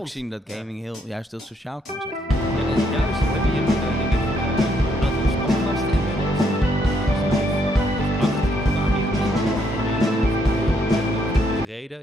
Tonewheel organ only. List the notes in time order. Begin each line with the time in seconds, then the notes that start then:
1.89 G4
2.12 E4
2.58 A4
3.02 G4
3.48 G4
3.92 G4
4.14 A4
4.36 G4
5.50 A4
5.72 G4
6.19 A4
6.63 B4
6.87 B4
7.08 D5
7.53 D5
7.77 B4
7.99 A4
8.44 G4
9.12 G4
9.33 E4
9.79 A4
10.24 G4
10.68 G4
11.13 G4
11.36 A4
11.59 G4